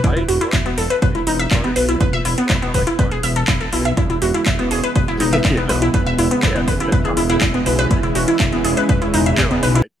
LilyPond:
<<
  \new Staff \with { instrumentName = "Synth arpeggio sound" } { \time 4/4 \key cis \minor \tempo 4 = 122 e'16 e'16 fis'16 e'16 e''16 b16 a'16 b'16 b'16 e'16 dis'16 e''16 e''16 b16 b'16 e'16 | b'16 e''16 e'16 b16 e'16 b16 b'16 e'16 b'16 gis'16 e''16 a'16 e'16 a'16 e'16 e''16 | e'16 e'16 fis'16 e'16 e''16 b16 gis'16 b'16 b'16 e'16 dis'16 e''16 e''16 b16 b'16 e'16 | b'16 e''16 e'16 b16 e'16 b16 b'16 e'16 b'16 gis'16 e'16 e'16 e'16 b16 b'16 b'16 |
e'16 e'16 fis'16 e'16 e''16 b16 gis'16 b'16 b'16 e'16 dis'16 e''16 e''16 b16 b'16 e'16 | }
  \new Staff \with { instrumentName = "Analog synth pad" } { \time 4/4 \key cis \minor << { r1 | r1 | <cis e gis e'>1~ | <cis e gis e'>1~ |
<cis e gis e'>1 | } \\ { r1 | r1 | b1~ | b1 |
cis'1 | } >> }
  \new Staff \with { instrumentName = "Analog synth bass" } { \clef bass \time 4/4 \key cis \minor e,,8 e,,8 e,,8 e,,8 e,,8 e,,8 e,,8 b,,8 | e,,8 e,,8 e,,8 e,,8 e,,8 e,,8 e,,8 b,,8 | e,,8 e,,8 e,,8 e,,8 e,,8 e,,8 e,,8 b,,8 | e,,8 e,,8 e,,8 e,,8 e,,8 e,,8 e,,8 b,,8 |
e,,8 e,,8 e,,8 e,,8 e,,8 e,,8 e,,8 b,,8 | }
  \new DrumStaff \with { instrumentName = "Drums" } \drummode { \time 4/4 <hh bd>16 hh16 hho16 hh16 <hc hh bd>16 hh16 hho16 hh16 <hh bd>16 hh16 hho16 hh16 <hc hh bd>16 hh16 hho16 hh16 | <hh bd>16 hh16 hho16 hh16 <hc hh bd>16 hh16 <hho bd>16 hh16 <hh bd>16 hh16 hho16 hh16 <hc hh bd>16 hh16 hho16 hh16 | <hh bd>16 hh16 hho16 hh16 <hc hh bd>16 hh16 hho16 hh16 <hh bd>16 hh16 hho16 hh16 <hc hh bd>16 hh16 hho16 hh16 | <hh bd>16 hh16 hho16 hh16 <hc hh bd>16 hh16 <hho bd>16 hh16 <hh bd>16 hh16 hho16 hh16 <hc hh bd>16 hh16 hho16 hh16 |
<hh bd>16 hh16 hho16 hh16 <hc hh bd>16 hh16 hho16 hh16 <hh bd>16 hh16 hho16 hh16 <hc hh bd>16 hh16 hho16 hh16 | }
>>